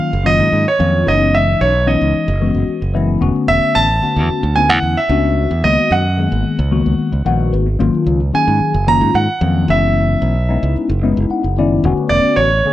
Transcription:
Already playing: F#3 A#3 C#4 F4 F5
0.13 F#1
0.24 D#3 F#3 A#3 C#4 F4 D#5
0.39 G#2
0.52 G#2
0.68 C#5
0.79 F2 D#3 F#3 A#3 C#4 F4
1.05 F#1 E3 G#3 B3 C#4 D#4 D#5
1.35 E5
1.61 B1 C#5
1.86 E3 G#3 B3 C#4 D#4 D#5
2.01 C#2
2.14 muted fingered electric bass stroke
2.28 F#1
2.40 E3 G#3 B3 C#4 F#4
2.55 F#1
2.68 muted fingered electric bass stroke
2.82 F#1
2.93 E3 G#3 B3 C#4 E4
3.20 E1 D3 A3 B3 C#4 F#4
3.36 muted fingered electric bass stroke
3.48 E1 E5
3.75 A1 A5
4.01 D3 A3 B3 C#4 F#4
4.16 E2
4.29 muted fingered electric bass stroke
4.43 D2
4.56 D3 A3 B3 C#4 E4 G#5
4.69 E2 F#5
4.83 E2
4.97 E5
5.09 C#2 A3 B3 C#4 D4 F#4
5.51 E2
5.64 C#2 D#3 G#3 A#3 B3 F#4 D#5
5.91 F#2 F#5
6.17 D#3 G#3 A#3 B3 G#4
6.32 G#1
6.45 muted fingered electric bass stroke
6.59 C#2
6.71 D#3 G#3 A#3 B3 F#4
6.86 C#2
6.99 muted fingered electric bass stroke
7.12 C#2
7.25 A#1 D#3 G#3 A#3 B3 F#4 F#5
7.53 G#1 B4
7.79 G#1 D#3 F#3 A#3 C#4 F4
7.94 muted fingered electric bass stroke
8.07 C#2
8.33 D#3 F#3 A#3 C#4 G#4 G#5, muted fingered electric bass stroke
8.48 G#2
8.60 muted fingered electric bass stroke
8.74 F#1
8.86 D#3 F#3 A#3 C#4 F4 A#5
9.01 G#2
9.14 G#2 F#5
9.41 F2 D#3 F#3 A#3 C#4 F4
9.68 F#1 E3 G#3 B3 C#4 E4 E5
10.22 B1
10.49 G#3 B3 C#4 D#4 E4
10.63 C#2
10.76 muted fingered electric bass stroke
10.89 F#1
11.03 G#3 B3 C#4 D#4 E4
11.17 F#1
11.30 F#5, muted fingered electric bass stroke
11.44 F#1
11.57 D#3 G#3 B3 C#4 E4 D5
11.84 E1 D3 A3 B3 C#4 F#4
11.97 muted fingered electric bass stroke
12.09 E1 D5
12.24 muted fingered electric bass stroke
12.36 A1 C#5
12.65 D3 A3 B3 C#4 G#4, muted fingered electric bass stroke

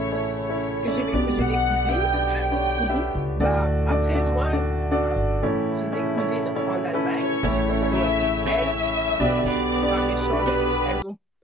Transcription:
Already playing: A1 A2 C#3 E3 A3 C#4 E4 A4 C#5 E5
0.12 C#4 E4 A4 C#5
0.38 C#5
0.49 C#4 E4 A4 C#5
0.87 C#4 E4 A4 C#5 D5
1.12 B1 B2 D3 B3 D4 G4 B4 D5
1.38 B1 F#5
1.88 D4 G4 B4 E5 G5
2.13 D4 G4 B4 D5
2.40 G5
2.52 D4 G4 B4 C#5
2.89 D4 G4 B4 E5
3.15 C#2
3.39 D2 A2 D3 A3 D4 F#4 A4 D5
3.90 D4 F#4 A4 D5
4.15 D4 F#4 A4 D5
4.53 D4 F#4 A4 D5
4.91 D4 F#4 A4 D5
5.16 G1
5.41 A2 C#3 E3 A3 C#4 E4 A4 C#5
5.92 C#4 E4 A4 C#5
6.17 C#4 E4 A4 C#5
6.55 C#4 E4 A4 C#5
6.94 C#4 E4 A4 B4
7.19 C#5
7.43 A1 A2 C#3 E3 A3 C#4 E4 A4 C#5
7.69 C#4 E4 A4 C#5
7.82 C#4 E4 A4 C#5
7.94 A3 C#4 E4 C#5 E5
8.20 A3 C#4 E4 C#5
8.45 A2 E3 A3 C#4 E4 C#5 E5
8.71 A3 C#4 E4 C#5
9.19 B1 B2 D3 B3 D4 G4 B4 D5
9.23 D4 G4
9.45 B1 B3 D4 G4 B4 D5
9.82 D4 G4 B4 D5
9.95 B3 D4 G4 B4
10.21 D4 G4 B4
10.32 D4 G4 A4 D5
10.39 B4
10.46 B3 D4 G4 B4
10.72 D4 G4 B4

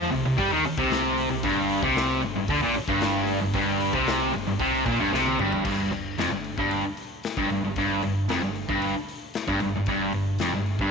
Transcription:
Already playing: F3
0.11 C2 C3, open hi-hat
0.25 C2 C3
0.37 G2 G3, kick, open hi-hat
0.51 D#2 D#3
0.64 muted picked electric bass stroke, muted distorted electric guitar stroke, open hi-hat
0.78 C2 C3, kick
0.91 snare, open hi-hat
1.17 open hi-hat
1.31 C2 C3
1.43 G1 G2, kick, open hi-hat
1.69 open hi-hat
1.83 C2 C3, kick
1.96 snare, open hi-hat
2.22 G1 G2, open hi-hat
2.36 G1 G2
2.48 D2 D3, kick, open hi-hat
2.62 A#1 A#2
2.74 muted distorted electric guitar stroke, muted picked electric bass stroke, open hi-hat
2.88 G1 G2, kick
3.01 snare, open hi-hat
3.27 open hi-hat
3.41 G1 G2
3.54 G1 G2, kick, open hi-hat
3.80 open hi-hat
3.93 C2 C3, kick
4.07 snare, open hi-hat
4.33 G1 G2, open hi-hat
4.47 G1 G2
4.60 C2 C3, kick, open hi-hat
4.86 A#1 A#2, kick, open hi-hat
5.00 G1 G2
5.12 C2 C3, snare
5.26 high tom
5.39 G1 G2, mid tom
5.52 floor tom
5.65 G1 G2, kick, crash
5.92 G1 G2, open hi-hat
6.18 F1 F2, snare, open hi-hat
6.31 G1 G2
6.44 open hi-hat
6.58 G1 G2, kick
6.71 open hi-hat
6.97 open hi-hat
7.23 snare, open hi-hat
7.37 G1 G2, kick
7.50 G1 G2, open hi-hat
7.63 G1 G2
7.76 G1 G2, kick, open hi-hat
8.02 G1 G2, open hi-hat
8.29 F1 F2, snare, open hi-hat
8.43 G1 G2
8.55 open hi-hat
8.68 G1 G2, kick
8.82 open hi-hat
9.08 open hi-hat
9.34 snare, open hi-hat
9.47 G1 G2, kick
9.60 G1 G2, open hi-hat
9.75 G1 G2
9.86 G1 G2, kick, open hi-hat
10.12 G1 G2, open hi-hat
10.39 F1 F2, snare, open hi-hat
10.52 G1 G2
10.66 open hi-hat
10.79 G1 G2, kick

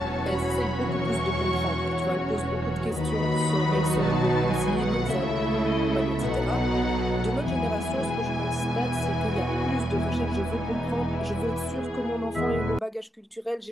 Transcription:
Already playing: E1 E2 E3 F#3 C#4 E4 F#4 C#5 F#5 A5
0.09 F#4
0.33 C#5 B5
0.60 F#4
0.87 E3 C#6
1.13 E4
1.39 F#4
1.66 C#5
1.92 F#5
2.18 F#4
2.44 C#5
2.70 F#4
2.95 D#2 D#3 F#3 D#4 F#4 B4 B5
3.21 D#4
3.49 F#4
3.74 B4
4.00 B1 B2 F#5 A5
4.26 F#4
4.52 B4 G#5
4.79 F#4 F#5
5.08 C#2 C#3 A3 E4 A4 E5
5.36 C#4
5.65 E4 D#5
5.93 A4 E5
6.22 B1 B2 F#3 B3 D#4 A4 F#5
6.53 F#3
6.82 D#4
7.14 F#4
7.43 E1 E2 E3 B3 E4 G#4 G#5
7.76 G#3
8.09 E4
8.40 G#4
8.70 E4 E5
9.02 B4
9.31 F#4 G#4
9.62 E4
9.92 E3 E4
10.21 G#3
10.53 D#4 E4
10.83 G#4
11.14 E4 E5
11.44 B4
11.75 G#4
12.06 E4
12.34 E1 E2 E3 G#3 B3 B4 E5 G#5
12.38 B3
12.65 G#3

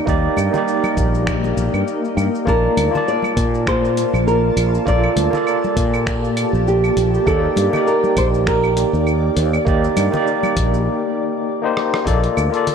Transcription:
Already playing: G3 A#3 D#4 G4 D5
0.06 D#2 A#3 D#4 G4 D5, kick, shaker
0.37 G2, high conga, claves, shaker
0.51 A#3 D#4, low conga, shaker
0.56 G4 D5
0.68 shaker
0.84 high conga, claves, shaker
0.97 A#1, kick, shaker
1.14 shaker
1.27 finger snap, kick, claves, shaker
1.44 high conga, shaker
1.57 A#1, shaker
1.74 G2, claves, shaker
1.88 shaker
2.05 shaker
2.17 G2, claves, shaker
2.35 shaker
2.45 A#1 A#3 F4 A#4 D5 A5, kick, shaker
2.77 D2, closed hi-hat, high conga, claves, shaker
2.91 A#3 F4
2.95 D5 A5, low conga, shaker
3.08 D5, shaker
3.22 high conga, claves, shaker
3.37 A#2, kick, closed hi-hat, shaker
3.54 shaker
3.67 C5, finger snap, kick, claves, shaker
3.85 shaker
3.97 closed hi-hat, shaker
4.13 A#1, claves, shaker
4.27 A#4, shaker
4.57 A#1, closed hi-hat, claves, shaker
4.74 shaker
4.86 A#1 A#3 F4 G4 A4 D5, kick, shaker
5.04 claves
5.16 D2, closed hi-hat, high conga, shaker
5.30 A#3 F4, low conga, shaker
5.35 A4 D5
5.47 claves, shaker
5.64 high conga, shaker
5.77 A#2, kick, closed hi-hat, shaker
5.94 claves, shaker
6.07 finger snap, kick, shaker
6.24 shaker
6.37 closed hi-hat, claves, shaker
6.53 A#1, shaker
6.67 G4, shaker
6.84 claves, shaker
6.97 A#1, closed hi-hat, shaker
7.14 shaker
7.26 D#2 D#3 A#3 D#4 G4 A4 D5, kick, claves, shaker
7.56 G2, closed hi-hat, high conga, shaker
7.70 A#3 D#4, low conga, claves, shaker
7.75 G4 D5
7.87 A#4, shaker
8.04 high conga, shaker
8.17 A#1 C5, kick, closed hi-hat, claves, shaker
8.34 shaker
8.47 A#4, finger snap, kick, shaker
8.64 claves, shaker
8.77 closed hi-hat, shaker
8.93 D#2, shaker
9.07 claves, shaker
9.36 D#2, closed hi-hat, shaker
9.53 claves, shaker
9.65 D#2 A#3 D#4 G4 D5, kick, shaker
9.84 shaker
9.96 G2, closed hi-hat, high conga, claves, shaker
10.10 A#3 D#4, low conga, shaker
10.15 G4 D5
10.27 shaker
10.43 high conga, claves, shaker
10.56 A#1, kick, closed hi-hat, shaker
10.74 shaker
11.62 A#3 D#4 G4 C5
11.77 cross-stick
11.94 cross-stick
12.05 A#1 A#3 F4 A4 D5, kick, closed hi-hat, shaker
12.24 closed hi-hat
12.37 D2, claves, shaker
12.50 A#3 F4, closed hi-hat
12.54 A4 D5, shaker
12.67 closed hi-hat, low conga, shaker

